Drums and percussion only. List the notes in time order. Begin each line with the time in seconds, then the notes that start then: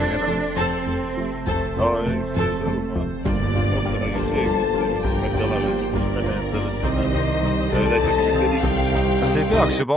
0.28 taiko mid
1.47 taiko
1.77 taiko mid
2.07 taiko mid
2.37 taiko low-mid
2.66 taiko high
2.96 taiko low
3.26 taiko
3.56 taiko low
4.15 taiko
4.45 taiko low
5.05 taiko
5.35 taiko low
5.94 taiko
6.24 taiko low
6.84 taiko
7.14 taiko low
7.73 taiko
8.04 taiko low
8.63 taiko
8.93 taiko low
9.53 taiko